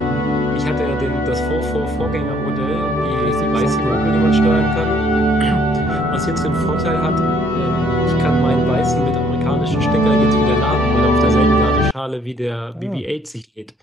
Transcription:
Already playing: grand piano D2 B3 D4 F#4, cello section D2, double bass section D2, harp B3 D4 F#4 B4, viola section B3, violin section D4 F#4
0.01 grand piano D2, harp D3, oboe B4
0.26 grand piano D3, harp D4
0.51 harp B3, grand piano D4, oboe B4
0.75 grand piano B3, harp F#4
0.99 grand piano F#4, oboe B4
1.25 grand piano B3, harp F#4
1.50 harp D4, grand piano D4
1.74 harp B3, grand piano B3
1.98 cello section D2, double bass section D2, grand piano D2, harp D3, viola section A3, violin section D4 G4, oboe D5
2.23 harp A3, grand piano A3
2.48 harp D4, grand piano D4
2.72 grand piano A3
2.97 grand piano G4, harp A4
3.20 grand piano A3
3.44 grand piano D4, harp D4
3.68 grand piano A3
3.92 grand piano A2, harp D3, oboe F#5
4.16 grand piano A3, harp D4
4.42 harp A3, grand piano D4
4.90 grand piano G4
5.15 grand piano A3
5.39 harp D4, grand piano D4
5.63 harp A3, grand piano A3
5.87 double bass section E1, grand piano E2, cello section E2, harp E3, viola section G3, violin section B3 F#4, oboe E5
6.11 harp G3, grand piano G3
6.35 harp B3, grand piano B3
6.59 grand piano G3, harp F#4
6.83 harp E4, grand piano F#4
7.08 grand piano G3, harp F#4
7.32 grand piano B3, harp B3
7.56 harp G3, grand piano G3
7.80 grand piano B2, harp E3, oboe B4
8.05 grand piano G3, harp B3
8.29 harp G3, grand piano B3
8.52 grand piano G3, harp F#4
8.75 grand piano F#4, harp B4
9.00 grand piano G3, harp F#4
9.25 grand piano B3, harp B3
9.48 grand piano G3, harp G3
9.71 grand piano D2, cello section D2, harp D3, viola section A3, violin section D4
9.75 double bass section D2, violin section A4, oboe D5
9.96 grand piano A3, harp A3
10.19 grand piano D4, harp D4
10.24 violin section F#4
10.45 grand piano A3
10.71 viola section B3, grand piano G4, violin section G4, harp A4
10.95 grand piano A3, harp G4
11.23 viola section A3, grand piano D4, harp D4
11.49 grand piano A3, harp A3
11.75 grand piano A2, harp D3, viola section G3, violin section G4, oboe G5

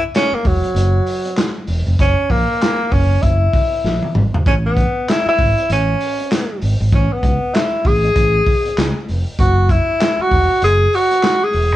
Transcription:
0.15 tenor saxophone C#4, snare, clap, closed hi-hat
0.32 tenor saxophone A#3, muted fingered electric bass stroke
0.45 fingered electric bass E1, tenor saxophone F#3, kick, open hi-hat
0.64 closed hi-hat
0.75 fingered electric bass F#1, closed hi-hat
1.06 open hi-hat
1.25 closed hi-hat
1.38 snare, clap, closed hi-hat
1.67 fingered electric bass E1, open hi-hat
1.86 fingered electric bass F1
1.99 fingered electric bass F#1, tenor saxophone C#4, kick, closed hi-hat
2.30 fingered electric bass A#1, tenor saxophone A#3, kick, open hi-hat
2.61 snare, clap, closed hi-hat
2.91 fingered electric bass F#1, tenor saxophone C#4, kick, open hi-hat
3.22 fingered electric bass F#1, tenor saxophone E4, kick, closed hi-hat
3.53 kick, open hi-hat
3.84 fingered electric bass A#1, snare
4.03 high tom
4.15 fingered electric bass G#1, mid tom
4.34 floor tom
4.46 fingered electric bass A1, tenor saxophone C#4, kick, closed hi-hat
4.66 tenor saxophone B3
4.77 kick, closed hi-hat
5.08 tenor saxophone E4, snare, clap, closed hi-hat
5.26 tenor saxophone E4, muted fingered electric bass stroke
5.38 fingered electric bass G#1, kick, open hi-hat
5.58 closed hi-hat
5.70 fingered electric bass A1, tenor saxophone C#4, closed hi-hat
6.00 open hi-hat
6.19 closed hi-hat
6.32 snare, clap, closed hi-hat
6.62 fingered electric bass G#1, open hi-hat
6.80 fingered electric bass G#1
6.92 fingered electric bass A1, tenor saxophone C#4, kick, closed hi-hat
7.13 tenor saxophone B3
7.23 fingered electric bass C#2, kick, closed hi-hat
7.54 tenor saxophone E4, snare, clap, closed hi-hat
7.85 fingered electric bass A1, tenor saxophone G#4, kick, open hi-hat
8.04 closed hi-hat
8.16 fingered electric bass A1, kick, closed hi-hat
8.46 kick, open hi-hat
8.65 closed hi-hat
8.78 fingered electric bass C#2, snare, clap, closed hi-hat
9.08 fingered electric bass F1, open hi-hat
9.39 fingered electric bass F#1, tenor saxophone F#4, kick, closed hi-hat
9.69 tenor saxophone E4, kick, closed hi-hat
10.00 snare, clap, closed hi-hat
10.19 tenor saxophone F#4, muted fingered electric bass stroke
10.31 fingered electric bass E1, kick, open hi-hat
10.62 fingered electric bass F#1, tenor saxophone G#4, closed hi-hat
10.93 tenor saxophone F#4, open hi-hat
11.11 closed hi-hat
11.24 snare, clap, closed hi-hat
11.44 tenor saxophone G#4
11.53 fingered electric bass E1, open hi-hat
11.72 fingered electric bass F1

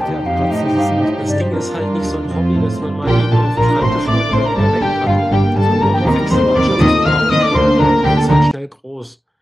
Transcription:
0.01 lute D#2, cello section D#2, viola section D#4, violin section G4 C5, flute G5
0.26 lute F2, cello section F2, flute F5
0.51 lute A2, cello section A2, flute D#5
0.66 flute G5
0.76 cello section G2, lute G2 D#4 G4 C5, flute F5
1.01 cello section A2, lute A2, flute D#5
1.27 lute G2, cello section G2, flute D5
1.42 flute C5
1.53 cello section F2, lute F2 D4 F4 A#4, viola section D4, violin section F4 A#4, flute A#4
1.79 lute G2, cello section G2
2.04 cello section D#2, lute D#2
2.30 lute F2 C4 F4 A4, cello section F2, viola section C4, violin section F4 A4
2.55 lute A2, cello section A2
2.81 lute G2, cello section G2
3.02 lute D4 F4 A#4
3.07 double bass section A#1, lute A#2, cello section A#2, viola section F4, violin section G4 G5, flute G5
3.20 viola section D4
3.32 double bass section A#1, lute A#2, cello section A#2, viola section F4, violin section A4 A5, flute A5
3.45 viola section D4
3.56 double bass section A#1, lute A#2, cello section A#2, viola section F4, violin section A#4 A#5, flute A#5
3.70 viola section D4
3.77 lute A3 F#4
3.82 double bass section A1, lute A2, cello section A2, viola section C4, violin section C5 C6, flute C6
3.95 viola section D4
4.06 double bass section A1, cello section A2, lute A2, viola section C4, violin section D5 D6, flute D6
4.20 viola section D4
4.31 double bass section A1, lute A2, cello section A2, viola section C4, violin section C5 C6, flute C6
4.44 viola section D4, violin section A#4 A#5, flute A#5
4.52 lute A#3 D4 G4
4.56 double bass section G1, lute G2, cello section G2, viola section G3, violin section A4 A5, flute A5
4.69 viola section A#3
4.81 double bass section G1, lute G2, cello section G2, viola section G3, violin section G4 G5, flute G5
4.94 viola section A#3
5.06 double bass section G1, cello section G2, lute G2, viola section G3, violin section F4 F5, flute F5
5.19 viola section A#3
5.31 double bass section G1, cello section G2, lute G2, viola section G3, violin section G4 G5, flute G5
5.45 viola section A#3
5.56 double bass section G1, cello section G2, lute G2, viola section G3, violin section A4 A5, flute A5
5.69 viola section A#3
5.81 double bass section G1, cello section G2, lute G2, viola section G3, violin section A#4 A#5, flute A#5
5.94 viola section A#3, violin section G4 G5, flute G5
6.02 lute C4 D#4 G4, violin section A#5
6.06 double bass section D#2, cello section D#3, lute D#3, viola section C4, violin section A#4, flute A#5
6.19 viola section G3
6.31 double bass section D#2, cello section D#3, lute D#3, viola section C4, violin section C5 C6, flute C6
6.44 viola section G3
6.56 double bass section D#2, cello section D#3, lute D#3, viola section C4, violin section D5 D6, flute D6
6.69 viola section G3
6.76 lute C4 F4 A4, violin section D#6
6.80 double bass section D#2, cello section D#3, lute D#3, viola section C4, violin section D#5, flute D#6
6.94 viola section A3
7.05 double bass section D#2, cello section D#3, lute D#3, viola section C4, violin section F5 F6, flute F6
7.18 viola section A3
7.30 double bass section D#2, cello section D#3, lute D#3, viola section C4, violin section D#5 D#6, flute D#6
7.42 viola section A3, violin section D5 D6, flute D6
7.51 lute D4 F4 A#4, violin section C5
7.55 double bass section D2, cello section D3, lute D3, viola section D4, flute C6, violin section C6
7.67 viola section A#3
7.79 double bass section D2, cello section D3, lute D3, viola section D4, violin section A#4 A#5, flute A#5
7.92 viola section A#3
8.04 double bass section D2, lute D3, cello section D3, viola section D4, violin section G4 G5, flute G5
8.17 viola section A#3, violin section A4 A5, flute A5
8.29 double bass section D2, lute D3, cello section D3, viola section D4, violin section A#4 A#5, flute A#5
8.42 viola section A#3

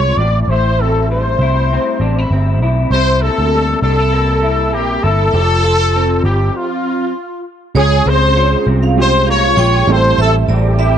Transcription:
Already playing: picked electric bass C2, clean electric guitar G#3 C4 F4, trumpet C#5
0.17 picked electric bass A1, clean electric guitar A2, trumpet D5
0.42 trumpet D5
0.48 picked electric bass A1, clean electric guitar A2 E4, trumpet C5
0.80 clean electric guitar C4, trumpet A4
1.11 clean electric guitar G3, trumpet C5
1.39 picked electric bass C2, clean electric guitar E4
1.73 clean electric guitar C4
2.00 picked electric bass A1, clean electric guitar D4
2.19 clean electric guitar E4
2.31 picked electric bass G1, clean electric guitar C4
2.61 picked electric bass B1, clean electric guitar E4
2.91 picked electric bass C2, clean electric guitar C3 E4, trumpet C5
3.21 clean electric guitar A#3, trumpet A4
3.38 picked electric bass D2
3.54 clean electric guitar G3
3.82 picked electric bass C2, clean electric guitar D4, trumpet A4
3.99 clean electric guitar E4
4.13 clean electric guitar A#3
4.43 clean electric guitar E4
4.73 picked electric bass A#1, clean electric guitar A#3, trumpet G4
5.03 picked electric bass G1, clean electric guitar E4, trumpet A4
5.33 picked electric bass F1, clean electric guitar F3 G4
5.64 clean electric guitar F4
5.95 clean electric guitar C4
6.24 picked electric bass G1, trumpet G4, clean electric guitar G4
6.56 trumpet F4
7.75 picked electric bass C#2, clean electric guitar C#3, upright piano G#3 C#4 F4 G#4, trumpet G#4, vibraphone C#5
8.05 picked electric bass C#2, clean electric guitar C4, vibraphone C5, trumpet C5
8.36 clean electric guitar F4, vibraphone C#5
8.67 picked electric bass C2, clean electric guitar C4
8.83 vibraphone F5
8.97 upright piano G#3 C#4 F4 G4, clean electric guitar F4, trumpet C5
9.26 clean electric guitar A#3, vibraphone F5
9.30 trumpet C#5
9.57 picked electric bass A#1, clean electric guitar F4, vibraphone G5
9.87 picked electric bass A1, clean electric guitar A2, upright piano G3 C4 E4 A4
9.92 trumpet C5
10.18 picked electric bass A1, clean electric guitar A2, trumpet A4, vibraphone E5
10.49 picked electric bass A1, clean electric guitar C4, vibraphone D5
10.53 trumpet G4
10.79 clean electric guitar E4, vibraphone E5

